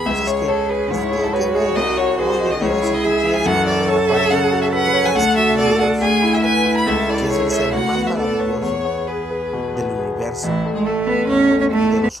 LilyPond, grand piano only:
\new Staff \with { instrumentName = "Grand piano" } { \time 4/4 \key cis \minor \tempo 4 = 140 cis,8 gis'8 cis''8 gis'8 gis,8 gis'8 cis''8 gis'8 | bis,,8 fis'8 gis'8 dis''8 cis,8 e'8 gis'8 e''8 | \key a \major fis,8 fis'8 a'8 cis''8 cis8 fis'8 a'8 cis''8 | d,8 fis'8 a'8 d''8 d,8 e'8 b'8 e'8 |
cis,8 e'8 a'8 cis''8 d,8 b8 a'8 b'8 | e,8 b8 gis'8 b'8 b,8 b8 gis'8 b'8 | a,,8 a8 a'8 a8 e,8 a8 a'8 a8 | }